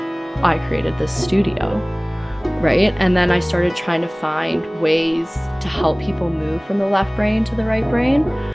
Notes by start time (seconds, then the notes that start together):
Already playing: C#3 E3 F#3 B3 E4 F#4 D#5
0.36 B1 C#4
1.16 C#3 B3 D#4
1.21 E4 F#4
1.57 A1 C3 G3 A3 E4
1.62 G4 B4
1.70 C5
2.29 G1
2.40 G#1 D#3 F#3 G#3 B3 D#4 F#4
2.45 B3 D#4 F#4
2.71 F#4
2.86 G#4
3.27 D#2 A#4
3.70 B4
4.49 G#3 D#4
4.53 F#4 G#4
5.36 C2
5.74 C#2 C#3 E3 B3 D#4 D#5
5.79 E4 F#4
7.02 B1
7.82 C#3 B3 D#4
7.87 E4 G#4
8.24 G#1 D#3 F#3 G#3 F#4
8.28 A#4 B4